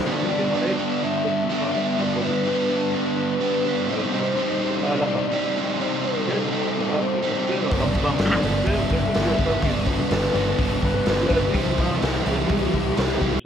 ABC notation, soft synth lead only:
X:1
M:4/4
L:1/8
Q:1/4=125
K:G
V:1 name="Soft synth lead"
d4 e4 | d B4 B3 | c4 d4 | c A4 c3 |
d4 e4 | d B4 B3 | c2 z G4- G |]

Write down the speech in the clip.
ותמעט בשמחה בחודש אב. להלכה כביכול. להלכה. כן, הרב מקצר, הרמב"ם מקצר ומביא אותנו ישירות. עכשיו צריך להבין מה גנוז בחודש